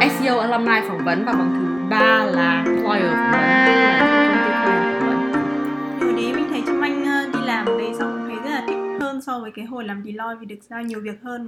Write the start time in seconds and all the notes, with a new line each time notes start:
Already playing: D3 F3
0.00 A#3
0.66 G4
0.99 C4
1.33 F3 C4
2.00 C5
2.34 A3 C4
2.66 F4
3.00 A#3
3.33 G3 A#3 C4
3.67 A#4
4.00 A#3 D4
4.33 A#3
4.67 G4
5.01 C4
5.33 D3 D4
6.01 F4
6.34 D4
6.67 F4
7.33 D#3 A#3
7.67 A#4
8.01 A#3
8.68 G4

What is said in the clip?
SEO alumni phỏng vấn và vòng thứ ba là employer phỏng vấn, tức là những công ty client phỏng vấn. Thì hồi đấy mình thấy Trâm Anh ờ, đi làm đấy xong cũng thấy rất là thích hơn so với cái hồi làm Deloitte vì được giao nhiều việc hơn